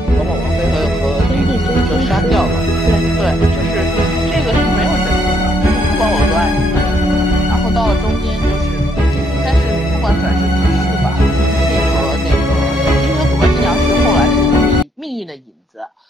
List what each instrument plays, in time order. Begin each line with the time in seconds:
0.07 sub bass E1, analog synth bass E2, double bass section E2, synth pluck E3, cello section E3, french horn section G#3 E4, viola section B3 G#4, ambient pad B3 E4 G#4 B4, violin section E5 E6, taiko
0.26 analog synth bass E2, double bass section E2, viola section B3 G#4, synth pluck E4
0.45 analog synth bass E2, double bass section E2, viola section B3 G#4, synth pluck E4
0.63 analog synth bass E2, double bass section E2, synth pluck E3, viola section B3 G#4, taiko
0.82 double bass section E2, analog synth bass E2, synth pluck G#3, viola section B3 G#4, felt piano G#4
1.00 analog synth bass E2
1.19 analog synth bass E2, double bass section E2, synth pluck E3, cello section F#3, viola section B3 G#4, violin section F#5 F#6, taiko
1.37 analog synth bass E2, double bass section E2, synth pluck G#3, viola section B3 G#4
1.56 analog synth bass E2
1.74 analog synth bass E2, double bass section E2, synth pluck E3, viola section B3 G#4, taiko
1.93 analog synth bass E2
2.12 analog synth bass E2, taiko mid
2.30 analog synth bass E2, double bass section E2, synth pluck E3, cello section E3, viola section B3 G#4, violin section E5 E6, taiko
2.48 analog synth bass E2, double bass section E2, viola section B3 G#4, synth pluck E4
2.67 double bass section E2, analog synth bass E2, viola section B3 G#4, synth pluck E4, felt piano G#4
2.85 double bass section E2, analog synth bass E2, synth pluck E3, viola section B3 G#4, taiko
3.04 double bass section E2, analog synth bass E2, synth pluck G#3, viola section B3 G#4
3.23 analog synth bass E2
3.41 double bass section E2, analog synth bass E2, cello section E3, synth pluck E3, viola section B3 G#4, violin section E5 E6, taiko
3.60 double bass section E2, analog synth bass E2, synth pluck G#3, viola section B3 G#4
3.79 analog synth bass E2
3.97 double bass section E2, analog synth bass E2, synth pluck E3, viola section B3 G#4, taiko
4.15 analog synth bass E2
4.35 analog synth bass E2, taiko mid
4.51 sub bass D1, double bass section D2, analog synth bass D2, synth pluck D3, ambient pad F#3 D4 F#4 D5, french horn section F#3 D4, cello section F#3, viola section D4 F#4, violin section F#5 F#6, taiko
4.71 analog synth bass D2, double bass section D2, synth pluck D4, viola section D4 F#4
4.90 analog synth bass D2, double bass section D2, synth pluck D4, viola section D4 F#4
5.08 analog synth bass D2, double bass section D2, synth pluck D3, viola section D4 F#4, taiko
5.26 double bass section D2, analog synth bass D2, synth pluck F#3, viola section D4 F#4
5.45 analog synth bass D2
5.63 double bass section D2, analog synth bass D2, synth pluck D3, cello section G#3, viola section D4 F#4, violin section G#5 G#6, taiko
5.82 analog synth bass D2, double bass section D2, synth pluck F#3, viola section D4 F#4
6.02 analog synth bass D2
6.19 double bass section D2, analog synth bass D2, synth pluck D3, viola section D4 F#4, taiko
6.38 analog synth bass D2
6.57 analog synth bass D2, taiko mid
6.74 double bass section D2, analog synth bass D2, synth pluck D3, cello section F#3, viola section D4 F#4, violin section F#5 F#6, taiko
6.93 double bass section D2, analog synth bass D2, synth pluck D4, viola section D4 F#4
7.12 double bass section D2, analog synth bass D2, synth pluck D4, viola section D4 F#4
7.30 double bass section D2, analog synth bass D2, synth pluck D3, viola section D4 F#4, taiko
7.49 analog synth bass D2, double bass section D2, synth pluck F#3, viola section D4 F#4
7.68 analog synth bass D2
7.85 double bass section D2, analog synth bass D2, synth pluck D3, cello section D3, viola section D4 F#4, violin section D5 D6, taiko
8.04 analog synth bass D2, double bass section D2, synth pluck F#3, viola section D4 F#4
8.23 analog synth bass D2
8.40 analog synth bass D2, double bass section D2, synth pluck D3, viola section D4 F#4, taiko
8.60 analog synth bass D2
8.79 analog synth bass D2, taiko mid
8.95 analog synth bass C#2, sub bass C#2, double bass section C#2, synth pluck C#3, french horn section E3 C#4, ambient pad E3 C#4 E5 G#5, cello section E3, viola section E4 G#4, violin section E5 E6, taiko
9.15 analog synth bass C#2, double bass section C#2, synth pluck C#4, viola section E4 G#4
9.34 double bass section C#2, analog synth bass C#2, synth pluck C#4, viola section E4 G#4
9.53 analog synth bass C#2, double bass section C#2, synth pluck C#3, viola section E4 G#4, taiko
9.71 analog synth bass C#2, double bass section C#2, synth pluck E3, viola section E4 G#4
9.90 analog synth bass C#2
10.07 analog synth bass C#2, double bass section C#2, synth pluck C#3, cello section F#3, viola section E4 G#4, violin section F#5 F#6, taiko
10.26 analog synth bass C#2, double bass section C#2, synth pluck E3, viola section E4 G#4
10.45 analog synth bass C#2
10.63 double bass section C#2, analog synth bass C#2, synth pluck C#3, viola section E4 G#4, taiko
10.83 analog synth bass C#2
11.01 analog synth bass C#2, taiko mid
11.19 analog synth bass C#2, double bass section C#2, synth pluck C#3, cello section E3, viola section E4 G#4, felt piano A4, violin section E5 E6, taiko
11.37 analog synth bass C#2, double bass section C#2, synth pluck C#4, viola section E4 G#4
11.56 analog synth bass C#2, double bass section C#2, synth pluck C#4, viola section E4 G#4
11.74 analog synth bass C#2, double bass section C#2, synth pluck C#3, viola section E4 G#4, taiko
11.93 analog synth bass C#2, double bass section C#2, synth pluck E3, viola section E4 G#4
12.12 analog synth bass C#2
12.30 double bass section C#2, analog synth bass C#2, synth pluck C#3, cello section C#3, viola section E4 G#4, violin section C#5 C#6, taiko
12.48 analog synth bass C#2, double bass section C#2, synth pluck E3, viola section E4 G#4
12.67 analog synth bass C#2
12.85 analog synth bass C#2, double bass section C#2, synth pluck C#3, viola section E4 G#4, taiko
13.05 analog synth bass C#2
13.23 analog synth bass C#2, taiko mid
13.41 sub bass D1, analog synth bass D2, double bass section D2, cello section D3, french horn section F#3 D4, synth pluck B3, ambient pad B3 D4 F#4 D5, viola section D4 F#4, felt piano G#4, violin section D5 D6, taiko
13.60 analog synth bass D2, double bass section D2, viola section D4 F#4, synth pluck B4
13.78 analog synth bass D2, double bass section D2, viola section D4 F#4, synth pluck B4
13.97 double bass section D2, analog synth bass D2, synth pluck B3, viola section D4 F#4, taiko
14.15 double bass section D2, analog synth bass D2, viola section D4 F#4, synth pluck D4
14.34 analog synth bass D2
14.52 double bass section D2, analog synth bass D2, cello section F#3, synth pluck B3, viola section D4 F#4, violin section F#5 F#6, taiko
14.71 double bass section D2, analog synth bass D2, viola section D4 F#4, synth pluck D4